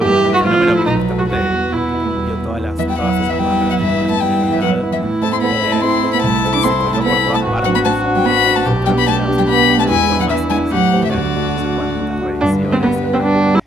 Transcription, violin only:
X:1
M:3/4
L:1/16
Q:1/4=147
K:Em
V:1 name="Violin"
e4 c4 B4 | B8- B2 z2 | z2 e g f3 e g3 f | e3 a g3 e f3 e |
z2 a c' b3 a c'3 b | a3 d' c'3 a b3 a | [K:G] z2 f b a3 g b3 a | z2 g b a3 g b3 a |
_a3 f e2 a2 f3 e | d8 z4 | B12 |]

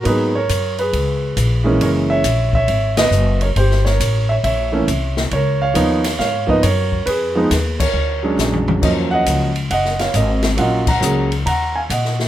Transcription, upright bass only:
X:1
M:4/4
L:1/8
Q:"Swing" 1/4=137
K:Ebm
V:1 name="Upright bass" clef=bass
A,,2 G,,2 D,,2 B,,,2 | G,,,2 B,,,2 A,,,2 G,,,2 | =G,,,2 =A,,,2 B,,,2 =C,,2 | D,,2 E,,2 A,,2 G,,2 |
F,,2 E,,2 =D,,2 B,,,2 | E,,2 D,,2 G,,,2 A,,,2 | B,,,2 D,,2 E,,2 B,,2 |]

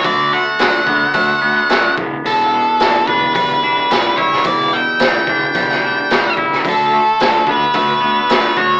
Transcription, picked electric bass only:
X:1
M:4/4
L:1/8
Q:1/4=109
K:Em
V:1 name="Picked electric bass" clef=bass
D,,2 D,, D,, D,, D,, F,, E,,, | E,,,2 E,,, E,,, E,,, E,,, E,,, E,,, | E,,,2 E,,, E,,, E,,, E,,, E,,, E,,, | D,,2 D,, D,, D,, D,, D,, D,, |]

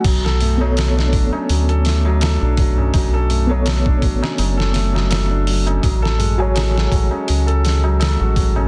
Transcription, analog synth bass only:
X:1
M:4/4
L:1/16
Q:"Swing 16ths" 1/4=83
K:Bdor
V:1 name="Analog synth bass" clef=bass
B,,,6 A,,, z D,,4- D,, B,,,3 | B,,,6 A,,, z F,,,8 | A,,,6 A,,, z C,,4- C,, A,,,3 |]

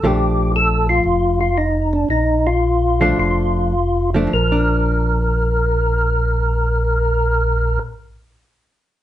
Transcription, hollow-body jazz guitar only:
X:1
M:4/4
L:1/8
Q:"Swing" 1/4=102
K:Bb
V:1 name="Hollow-body jazz guitar"
[F,A,D]4- [F,A,D] z3 | z3 [F,A,D]3 z [F,A,D] | [F,D]8- | [F,D]8 |]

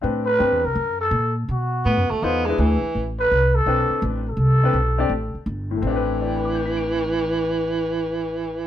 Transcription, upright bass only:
X:1
M:4/4
L:1/8
Q:"Swing" 1/4=166
K:Am
V:1 name="Upright bass" clef=bass
A,,2 (3G,, E,, C,, ^F,,2 ^A,,2 | B,,2 (3A,, ^F,, D,, E,,2 D,, z | A,,,2 C,,2 B,,, z A,,,2 | C,,2 B,,,2 A,,, z G,,,2 |
A,,,8- | A,,,8 |]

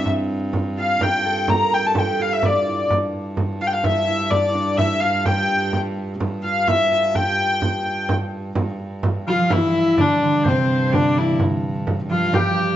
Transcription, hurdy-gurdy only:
X:1
M:3/4
L:1/16
Q:1/4=127
K:Dm
V:1 name="Hurdy-gurdy"
z6 f2 g4 | b2 g a g2 f e d4 | z6 f/2 g/2 f e4 | d4 e2 f2 g4 |
z6 f2 e4 | g8 z4 | z6 F2 E4 | D4 C4 D2 E2 |
z6 F2 G4 |]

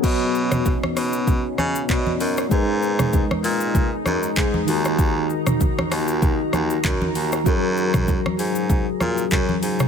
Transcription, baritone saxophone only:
X:1
M:4/4
L:1/16
Q:"Swing 16ths" 1/4=97
K:B
V:1 name="Baritone saxophone" clef=bass
B,,4- B,, z B,,4 C,2 B,,2 F,,2 | G,,4- G,, z A,,4 F,,2 G,,2 D,,2- | D,,4 z2 D,,4 D,,2 F,,2 D,,2 | F,,4- F,, z G,,4 A,,2 F,,2 G,,2 |]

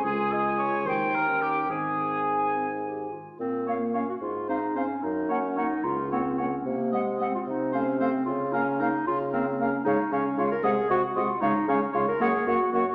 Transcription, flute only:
X:1
M:6/8
L:1/8
Q:3/8=74
K:Ab
V:1 name="Flute"
a3 g3 | a4- a z | [K:Bbm] z f f z f f | z g g z g g |
z g g z f f | z f f z f f | [K:Db] f f f g g g | f f f g g g |]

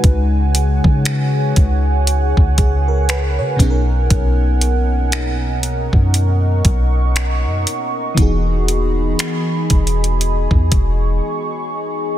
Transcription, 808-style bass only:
X:1
M:4/4
L:1/16
Q:"Swing 16ths" 1/4=59
K:B
V:1 name="808-style bass" clef=bass
C,,3 C,3 C,,3 C,,4 C, B,,,2 | B,,,6- B,,, F,,3 B,,,3 F,, z2 | E,,,4 z2 E,,,3 E,, E,,,2 z4 |]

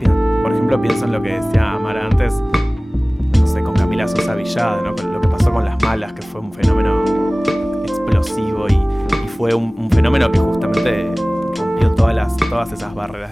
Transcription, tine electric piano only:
X:1
M:4/4
L:1/8
Q:"Swing 16ths" 1/4=73
K:Ddor
V:1 name="Tine electric piano"
[A,,G,B,DE] [A,,G,B,DE]3 z4 | [F,A,CE] [F,A,CF]3 z4 | [G,B,DE] [G,B,DE]3 z4 | [F,A,CE] [F,A,CE]3 z4 |]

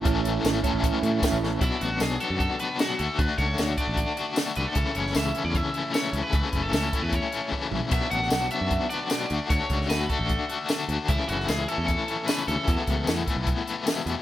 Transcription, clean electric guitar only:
X:1
M:4/4
L:1/8
Q:1/4=152
K:A
V:1 name="Clean electric guitar"
[A,CE]3 [A,CE]3 [A,CE]2 | z8 | z8 | z8 |
z8 | z8 | z8 | z8 |
z8 |]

